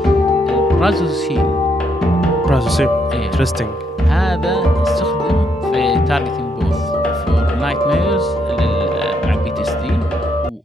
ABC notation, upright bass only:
X:1
M:6/8
L:1/16
Q:3/8=91
K:none
V:1 name="Upright bass" clef=bass
D,,6 D,6 | D,,6 F,,2 D,2 D,, z | D,,6 D,6 | D,,6 D,,6 |
D,,6 D,6 | D,,6 D,,6 | D,,6 D,6 | D,,6 D,,6 |]